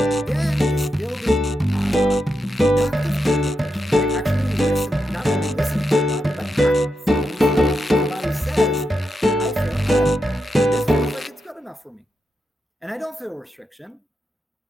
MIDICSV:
0, 0, Header, 1, 4, 480
1, 0, Start_track
1, 0, Key_signature, 2, "major"
1, 0, Tempo, 331492
1, 398, Time_signature, 4, 2, 24, 8
1, 18704, End_track
2, 0, Start_track
2, 0, Title_t, "Nylon-string guitar"
2, 0, Program_c, 0, 24
2, 0, Note_on_c, 0, 62, 83
2, 0, Note_on_c, 0, 67, 72
2, 0, Note_on_c, 0, 71, 87
2, 0, Note_on_c, 0, 74, 73
2, 252, Note_off_c, 0, 62, 0
2, 254, Note_off_c, 0, 67, 0
2, 259, Note_off_c, 0, 71, 0
2, 366, Note_off_c, 0, 74, 0
2, 864, Note_on_c, 0, 62, 82
2, 874, Note_on_c, 0, 66, 75
2, 874, Note_on_c, 0, 69, 91
2, 1208, Note_off_c, 0, 62, 0
2, 1211, Note_off_c, 0, 66, 0
2, 1213, Note_off_c, 0, 69, 0
2, 1839, Note_on_c, 0, 62, 79
2, 1845, Note_on_c, 0, 66, 74
2, 1852, Note_on_c, 0, 69, 89
2, 2176, Note_off_c, 0, 62, 0
2, 2178, Note_off_c, 0, 66, 0
2, 2182, Note_off_c, 0, 69, 0
2, 2795, Note_on_c, 0, 62, 81
2, 2803, Note_on_c, 0, 67, 76
2, 2812, Note_on_c, 0, 71, 85
2, 3134, Note_off_c, 0, 62, 0
2, 3140, Note_off_c, 0, 67, 0
2, 3141, Note_off_c, 0, 71, 0
2, 3756, Note_on_c, 0, 62, 78
2, 3764, Note_on_c, 0, 67, 75
2, 3769, Note_on_c, 0, 71, 86
2, 4096, Note_off_c, 0, 62, 0
2, 4098, Note_off_c, 0, 67, 0
2, 4102, Note_off_c, 0, 71, 0
2, 4713, Note_on_c, 0, 62, 82
2, 4723, Note_on_c, 0, 66, 71
2, 4731, Note_on_c, 0, 69, 90
2, 5054, Note_off_c, 0, 62, 0
2, 5060, Note_off_c, 0, 66, 0
2, 5062, Note_off_c, 0, 69, 0
2, 5674, Note_on_c, 0, 62, 82
2, 5679, Note_on_c, 0, 66, 73
2, 5683, Note_on_c, 0, 69, 95
2, 6016, Note_off_c, 0, 62, 0
2, 6016, Note_off_c, 0, 66, 0
2, 6019, Note_off_c, 0, 69, 0
2, 6642, Note_on_c, 0, 62, 78
2, 6648, Note_on_c, 0, 67, 73
2, 6658, Note_on_c, 0, 71, 90
2, 6979, Note_off_c, 0, 62, 0
2, 6983, Note_off_c, 0, 67, 0
2, 6985, Note_off_c, 0, 71, 0
2, 7601, Note_on_c, 0, 62, 82
2, 7609, Note_on_c, 0, 67, 73
2, 7611, Note_on_c, 0, 69, 87
2, 7940, Note_off_c, 0, 62, 0
2, 7941, Note_off_c, 0, 67, 0
2, 7943, Note_off_c, 0, 69, 0
2, 8556, Note_on_c, 0, 62, 79
2, 8562, Note_on_c, 0, 66, 75
2, 8571, Note_on_c, 0, 69, 84
2, 8896, Note_off_c, 0, 62, 0
2, 8900, Note_off_c, 0, 66, 0
2, 8902, Note_off_c, 0, 69, 0
2, 9520, Note_on_c, 0, 62, 85
2, 9530, Note_on_c, 0, 66, 78
2, 9535, Note_on_c, 0, 71, 89
2, 9859, Note_off_c, 0, 62, 0
2, 9861, Note_off_c, 0, 66, 0
2, 9866, Note_off_c, 0, 71, 0
2, 10242, Note_on_c, 0, 62, 91
2, 10247, Note_on_c, 0, 69, 97
2, 10249, Note_on_c, 0, 66, 95
2, 10397, Note_off_c, 0, 62, 0
2, 10397, Note_off_c, 0, 69, 0
2, 10400, Note_off_c, 0, 66, 0
2, 10722, Note_on_c, 0, 62, 90
2, 10723, Note_on_c, 0, 66, 88
2, 10727, Note_on_c, 0, 69, 95
2, 10876, Note_off_c, 0, 66, 0
2, 10877, Note_off_c, 0, 62, 0
2, 10877, Note_off_c, 0, 69, 0
2, 10958, Note_on_c, 0, 62, 88
2, 10962, Note_on_c, 0, 66, 93
2, 10965, Note_on_c, 0, 69, 87
2, 11114, Note_off_c, 0, 62, 0
2, 11116, Note_off_c, 0, 66, 0
2, 11116, Note_off_c, 0, 69, 0
2, 11439, Note_on_c, 0, 62, 90
2, 11442, Note_on_c, 0, 66, 88
2, 11447, Note_on_c, 0, 69, 96
2, 11596, Note_off_c, 0, 62, 0
2, 11596, Note_off_c, 0, 66, 0
2, 11596, Note_off_c, 0, 69, 0
2, 12401, Note_on_c, 0, 62, 81
2, 12410, Note_on_c, 0, 66, 73
2, 12415, Note_on_c, 0, 69, 92
2, 12738, Note_off_c, 0, 62, 0
2, 12741, Note_off_c, 0, 66, 0
2, 12745, Note_off_c, 0, 69, 0
2, 13353, Note_on_c, 0, 62, 77
2, 13357, Note_on_c, 0, 66, 72
2, 13366, Note_on_c, 0, 69, 97
2, 13693, Note_off_c, 0, 62, 0
2, 13696, Note_off_c, 0, 66, 0
2, 13699, Note_off_c, 0, 69, 0
2, 14311, Note_on_c, 0, 62, 84
2, 14316, Note_on_c, 0, 67, 76
2, 14329, Note_on_c, 0, 71, 91
2, 14652, Note_off_c, 0, 62, 0
2, 14656, Note_off_c, 0, 67, 0
2, 14659, Note_off_c, 0, 71, 0
2, 15271, Note_on_c, 0, 62, 85
2, 15276, Note_on_c, 0, 67, 78
2, 15285, Note_on_c, 0, 71, 95
2, 15611, Note_off_c, 0, 62, 0
2, 15615, Note_off_c, 0, 67, 0
2, 15617, Note_off_c, 0, 71, 0
2, 15749, Note_on_c, 0, 62, 82
2, 15755, Note_on_c, 0, 66, 72
2, 15756, Note_on_c, 0, 69, 87
2, 15978, Note_off_c, 0, 62, 0
2, 15978, Note_off_c, 0, 69, 0
2, 15979, Note_off_c, 0, 66, 0
2, 18704, End_track
3, 0, Start_track
3, 0, Title_t, "Upright bass"
3, 0, Program_c, 1, 32
3, 0, Note_on_c, 1, 33, 90
3, 300, Note_off_c, 1, 33, 0
3, 398, Note_on_c, 1, 38, 100
3, 1167, Note_off_c, 1, 38, 0
3, 1356, Note_on_c, 1, 42, 89
3, 1742, Note_off_c, 1, 42, 0
3, 1835, Note_on_c, 1, 38, 87
3, 2222, Note_off_c, 1, 38, 0
3, 2319, Note_on_c, 1, 31, 104
3, 3089, Note_off_c, 1, 31, 0
3, 3281, Note_on_c, 1, 35, 89
3, 3666, Note_off_c, 1, 35, 0
3, 3760, Note_on_c, 1, 31, 88
3, 4145, Note_off_c, 1, 31, 0
3, 4241, Note_on_c, 1, 38, 98
3, 5010, Note_off_c, 1, 38, 0
3, 5198, Note_on_c, 1, 42, 98
3, 5585, Note_off_c, 1, 42, 0
3, 5683, Note_on_c, 1, 33, 88
3, 6068, Note_off_c, 1, 33, 0
3, 6165, Note_on_c, 1, 31, 99
3, 6932, Note_off_c, 1, 31, 0
3, 7125, Note_on_c, 1, 35, 91
3, 7509, Note_off_c, 1, 35, 0
3, 7597, Note_on_c, 1, 31, 92
3, 7984, Note_off_c, 1, 31, 0
3, 8084, Note_on_c, 1, 38, 106
3, 8852, Note_off_c, 1, 38, 0
3, 9046, Note_on_c, 1, 42, 95
3, 9429, Note_off_c, 1, 42, 0
3, 9521, Note_on_c, 1, 38, 92
3, 9906, Note_off_c, 1, 38, 0
3, 10243, Note_on_c, 1, 38, 93
3, 10422, Note_off_c, 1, 38, 0
3, 10722, Note_on_c, 1, 38, 99
3, 10901, Note_off_c, 1, 38, 0
3, 10962, Note_on_c, 1, 38, 101
3, 11141, Note_off_c, 1, 38, 0
3, 11439, Note_on_c, 1, 38, 93
3, 11619, Note_off_c, 1, 38, 0
3, 11924, Note_on_c, 1, 38, 90
3, 12116, Note_off_c, 1, 38, 0
3, 12169, Note_on_c, 1, 38, 87
3, 12742, Note_off_c, 1, 38, 0
3, 12885, Note_on_c, 1, 42, 97
3, 13076, Note_off_c, 1, 42, 0
3, 13364, Note_on_c, 1, 33, 91
3, 13747, Note_off_c, 1, 33, 0
3, 13842, Note_on_c, 1, 31, 97
3, 14034, Note_off_c, 1, 31, 0
3, 14081, Note_on_c, 1, 31, 86
3, 14656, Note_off_c, 1, 31, 0
3, 14799, Note_on_c, 1, 35, 92
3, 14991, Note_off_c, 1, 35, 0
3, 15276, Note_on_c, 1, 33, 96
3, 15662, Note_off_c, 1, 33, 0
3, 15751, Note_on_c, 1, 38, 93
3, 15978, Note_off_c, 1, 38, 0
3, 18704, End_track
4, 0, Start_track
4, 0, Title_t, "Drums"
4, 157, Note_on_c, 9, 73, 73
4, 302, Note_off_c, 9, 73, 0
4, 390, Note_on_c, 9, 63, 34
4, 398, Note_on_c, 9, 74, 74
4, 535, Note_off_c, 9, 63, 0
4, 542, Note_off_c, 9, 74, 0
4, 634, Note_on_c, 9, 63, 71
4, 779, Note_off_c, 9, 63, 0
4, 874, Note_on_c, 9, 63, 86
4, 881, Note_on_c, 9, 73, 67
4, 1018, Note_off_c, 9, 63, 0
4, 1026, Note_off_c, 9, 73, 0
4, 1123, Note_on_c, 9, 73, 75
4, 1268, Note_off_c, 9, 73, 0
4, 1349, Note_on_c, 9, 63, 34
4, 1349, Note_on_c, 9, 64, 83
4, 1365, Note_on_c, 9, 74, 72
4, 1493, Note_off_c, 9, 63, 0
4, 1493, Note_off_c, 9, 64, 0
4, 1510, Note_off_c, 9, 74, 0
4, 1825, Note_on_c, 9, 63, 81
4, 1845, Note_on_c, 9, 73, 70
4, 1970, Note_off_c, 9, 63, 0
4, 1989, Note_off_c, 9, 73, 0
4, 2080, Note_on_c, 9, 73, 72
4, 2225, Note_off_c, 9, 73, 0
4, 2317, Note_on_c, 9, 63, 34
4, 2317, Note_on_c, 9, 64, 72
4, 2323, Note_on_c, 9, 74, 70
4, 2462, Note_off_c, 9, 63, 0
4, 2462, Note_off_c, 9, 64, 0
4, 2468, Note_off_c, 9, 74, 0
4, 2796, Note_on_c, 9, 63, 96
4, 2801, Note_on_c, 9, 73, 66
4, 2941, Note_off_c, 9, 63, 0
4, 2946, Note_off_c, 9, 73, 0
4, 3044, Note_on_c, 9, 73, 72
4, 3189, Note_off_c, 9, 73, 0
4, 3279, Note_on_c, 9, 63, 34
4, 3279, Note_on_c, 9, 64, 81
4, 3289, Note_on_c, 9, 74, 71
4, 3424, Note_off_c, 9, 63, 0
4, 3424, Note_off_c, 9, 64, 0
4, 3434, Note_off_c, 9, 74, 0
4, 3524, Note_on_c, 9, 63, 65
4, 3669, Note_off_c, 9, 63, 0
4, 3754, Note_on_c, 9, 63, 82
4, 3754, Note_on_c, 9, 64, 70
4, 3769, Note_on_c, 9, 73, 69
4, 3898, Note_off_c, 9, 63, 0
4, 3898, Note_off_c, 9, 64, 0
4, 3914, Note_off_c, 9, 73, 0
4, 4009, Note_on_c, 9, 73, 74
4, 4154, Note_off_c, 9, 73, 0
4, 4242, Note_on_c, 9, 56, 103
4, 4243, Note_on_c, 9, 63, 34
4, 4243, Note_on_c, 9, 64, 70
4, 4245, Note_on_c, 9, 74, 71
4, 4387, Note_off_c, 9, 56, 0
4, 4387, Note_off_c, 9, 63, 0
4, 4387, Note_off_c, 9, 64, 0
4, 4390, Note_off_c, 9, 74, 0
4, 4479, Note_on_c, 9, 63, 69
4, 4624, Note_off_c, 9, 63, 0
4, 4709, Note_on_c, 9, 63, 91
4, 4724, Note_on_c, 9, 56, 68
4, 4724, Note_on_c, 9, 73, 69
4, 4854, Note_off_c, 9, 63, 0
4, 4868, Note_off_c, 9, 73, 0
4, 4869, Note_off_c, 9, 56, 0
4, 4965, Note_on_c, 9, 73, 72
4, 5110, Note_off_c, 9, 73, 0
4, 5201, Note_on_c, 9, 63, 36
4, 5201, Note_on_c, 9, 64, 85
4, 5203, Note_on_c, 9, 56, 79
4, 5203, Note_on_c, 9, 74, 68
4, 5346, Note_off_c, 9, 63, 0
4, 5346, Note_off_c, 9, 64, 0
4, 5347, Note_off_c, 9, 56, 0
4, 5348, Note_off_c, 9, 74, 0
4, 5437, Note_on_c, 9, 63, 69
4, 5582, Note_off_c, 9, 63, 0
4, 5683, Note_on_c, 9, 56, 70
4, 5683, Note_on_c, 9, 63, 77
4, 5683, Note_on_c, 9, 64, 67
4, 5686, Note_on_c, 9, 73, 69
4, 5827, Note_off_c, 9, 56, 0
4, 5827, Note_off_c, 9, 63, 0
4, 5827, Note_off_c, 9, 64, 0
4, 5831, Note_off_c, 9, 73, 0
4, 5929, Note_on_c, 9, 73, 75
4, 6074, Note_off_c, 9, 73, 0
4, 6161, Note_on_c, 9, 63, 35
4, 6161, Note_on_c, 9, 64, 71
4, 6162, Note_on_c, 9, 56, 105
4, 6167, Note_on_c, 9, 74, 72
4, 6305, Note_off_c, 9, 63, 0
4, 6305, Note_off_c, 9, 64, 0
4, 6307, Note_off_c, 9, 56, 0
4, 6312, Note_off_c, 9, 74, 0
4, 6397, Note_on_c, 9, 63, 69
4, 6542, Note_off_c, 9, 63, 0
4, 6642, Note_on_c, 9, 63, 88
4, 6646, Note_on_c, 9, 56, 66
4, 6650, Note_on_c, 9, 73, 69
4, 6787, Note_off_c, 9, 63, 0
4, 6791, Note_off_c, 9, 56, 0
4, 6795, Note_off_c, 9, 73, 0
4, 6886, Note_on_c, 9, 73, 73
4, 7031, Note_off_c, 9, 73, 0
4, 7126, Note_on_c, 9, 56, 82
4, 7128, Note_on_c, 9, 74, 76
4, 7130, Note_on_c, 9, 63, 35
4, 7130, Note_on_c, 9, 64, 81
4, 7270, Note_off_c, 9, 56, 0
4, 7273, Note_off_c, 9, 74, 0
4, 7275, Note_off_c, 9, 63, 0
4, 7275, Note_off_c, 9, 64, 0
4, 7374, Note_on_c, 9, 63, 65
4, 7519, Note_off_c, 9, 63, 0
4, 7605, Note_on_c, 9, 56, 71
4, 7605, Note_on_c, 9, 66, 75
4, 7607, Note_on_c, 9, 73, 72
4, 7609, Note_on_c, 9, 63, 87
4, 7609, Note_on_c, 9, 64, 69
4, 7750, Note_off_c, 9, 56, 0
4, 7750, Note_off_c, 9, 66, 0
4, 7751, Note_off_c, 9, 73, 0
4, 7754, Note_off_c, 9, 63, 0
4, 7754, Note_off_c, 9, 64, 0
4, 7851, Note_on_c, 9, 73, 72
4, 7996, Note_off_c, 9, 73, 0
4, 8086, Note_on_c, 9, 74, 75
4, 8088, Note_on_c, 9, 56, 104
4, 8091, Note_on_c, 9, 63, 34
4, 8091, Note_on_c, 9, 64, 72
4, 8231, Note_off_c, 9, 74, 0
4, 8232, Note_off_c, 9, 56, 0
4, 8236, Note_off_c, 9, 63, 0
4, 8236, Note_off_c, 9, 64, 0
4, 8324, Note_on_c, 9, 63, 75
4, 8469, Note_off_c, 9, 63, 0
4, 8559, Note_on_c, 9, 63, 95
4, 8565, Note_on_c, 9, 73, 73
4, 8569, Note_on_c, 9, 56, 68
4, 8704, Note_off_c, 9, 63, 0
4, 8709, Note_off_c, 9, 73, 0
4, 8714, Note_off_c, 9, 56, 0
4, 8809, Note_on_c, 9, 73, 69
4, 8954, Note_off_c, 9, 73, 0
4, 9042, Note_on_c, 9, 63, 34
4, 9042, Note_on_c, 9, 64, 83
4, 9050, Note_on_c, 9, 56, 86
4, 9053, Note_on_c, 9, 74, 72
4, 9187, Note_off_c, 9, 63, 0
4, 9187, Note_off_c, 9, 64, 0
4, 9195, Note_off_c, 9, 56, 0
4, 9198, Note_off_c, 9, 74, 0
4, 9283, Note_on_c, 9, 63, 63
4, 9427, Note_off_c, 9, 63, 0
4, 9519, Note_on_c, 9, 63, 82
4, 9519, Note_on_c, 9, 64, 69
4, 9522, Note_on_c, 9, 73, 67
4, 9532, Note_on_c, 9, 56, 67
4, 9664, Note_off_c, 9, 63, 0
4, 9664, Note_off_c, 9, 64, 0
4, 9667, Note_off_c, 9, 73, 0
4, 9676, Note_off_c, 9, 56, 0
4, 9767, Note_on_c, 9, 73, 72
4, 9911, Note_off_c, 9, 73, 0
4, 10236, Note_on_c, 9, 63, 97
4, 10243, Note_on_c, 9, 74, 91
4, 10249, Note_on_c, 9, 65, 102
4, 10381, Note_off_c, 9, 63, 0
4, 10388, Note_off_c, 9, 74, 0
4, 10394, Note_off_c, 9, 65, 0
4, 10720, Note_on_c, 9, 74, 98
4, 10721, Note_on_c, 9, 63, 98
4, 10726, Note_on_c, 9, 65, 101
4, 10864, Note_off_c, 9, 74, 0
4, 10865, Note_off_c, 9, 63, 0
4, 10870, Note_off_c, 9, 65, 0
4, 10962, Note_on_c, 9, 63, 95
4, 10966, Note_on_c, 9, 74, 102
4, 10968, Note_on_c, 9, 65, 97
4, 11107, Note_off_c, 9, 63, 0
4, 11111, Note_off_c, 9, 74, 0
4, 11113, Note_off_c, 9, 65, 0
4, 11439, Note_on_c, 9, 65, 101
4, 11442, Note_on_c, 9, 74, 98
4, 11450, Note_on_c, 9, 63, 94
4, 11584, Note_off_c, 9, 65, 0
4, 11587, Note_off_c, 9, 74, 0
4, 11594, Note_off_c, 9, 63, 0
4, 11925, Note_on_c, 9, 56, 99
4, 11927, Note_on_c, 9, 74, 74
4, 11933, Note_on_c, 9, 63, 35
4, 12070, Note_off_c, 9, 56, 0
4, 12072, Note_off_c, 9, 74, 0
4, 12078, Note_off_c, 9, 63, 0
4, 12405, Note_on_c, 9, 73, 69
4, 12407, Note_on_c, 9, 56, 67
4, 12415, Note_on_c, 9, 63, 80
4, 12550, Note_off_c, 9, 73, 0
4, 12552, Note_off_c, 9, 56, 0
4, 12560, Note_off_c, 9, 63, 0
4, 12648, Note_on_c, 9, 73, 69
4, 12793, Note_off_c, 9, 73, 0
4, 12890, Note_on_c, 9, 63, 34
4, 12892, Note_on_c, 9, 74, 72
4, 12893, Note_on_c, 9, 56, 88
4, 13035, Note_off_c, 9, 63, 0
4, 13036, Note_off_c, 9, 74, 0
4, 13037, Note_off_c, 9, 56, 0
4, 13367, Note_on_c, 9, 63, 84
4, 13371, Note_on_c, 9, 56, 71
4, 13374, Note_on_c, 9, 73, 69
4, 13512, Note_off_c, 9, 63, 0
4, 13516, Note_off_c, 9, 56, 0
4, 13518, Note_off_c, 9, 73, 0
4, 13613, Note_on_c, 9, 73, 70
4, 13758, Note_off_c, 9, 73, 0
4, 13845, Note_on_c, 9, 56, 109
4, 13847, Note_on_c, 9, 74, 72
4, 13851, Note_on_c, 9, 63, 35
4, 13990, Note_off_c, 9, 56, 0
4, 13992, Note_off_c, 9, 74, 0
4, 13996, Note_off_c, 9, 63, 0
4, 14321, Note_on_c, 9, 73, 72
4, 14325, Note_on_c, 9, 63, 84
4, 14326, Note_on_c, 9, 56, 68
4, 14466, Note_off_c, 9, 73, 0
4, 14470, Note_off_c, 9, 63, 0
4, 14471, Note_off_c, 9, 56, 0
4, 14559, Note_on_c, 9, 73, 74
4, 14560, Note_on_c, 9, 64, 74
4, 14704, Note_off_c, 9, 73, 0
4, 14705, Note_off_c, 9, 64, 0
4, 14801, Note_on_c, 9, 74, 70
4, 14806, Note_on_c, 9, 56, 87
4, 14807, Note_on_c, 9, 63, 37
4, 14946, Note_off_c, 9, 74, 0
4, 14951, Note_off_c, 9, 56, 0
4, 14952, Note_off_c, 9, 63, 0
4, 15279, Note_on_c, 9, 63, 89
4, 15279, Note_on_c, 9, 64, 87
4, 15280, Note_on_c, 9, 56, 74
4, 15281, Note_on_c, 9, 73, 72
4, 15424, Note_off_c, 9, 63, 0
4, 15424, Note_off_c, 9, 64, 0
4, 15425, Note_off_c, 9, 56, 0
4, 15425, Note_off_c, 9, 73, 0
4, 15521, Note_on_c, 9, 73, 74
4, 15666, Note_off_c, 9, 73, 0
4, 15754, Note_on_c, 9, 64, 101
4, 15754, Note_on_c, 9, 66, 102
4, 15755, Note_on_c, 9, 74, 102
4, 15899, Note_off_c, 9, 64, 0
4, 15899, Note_off_c, 9, 66, 0
4, 15899, Note_off_c, 9, 74, 0
4, 18704, End_track
0, 0, End_of_file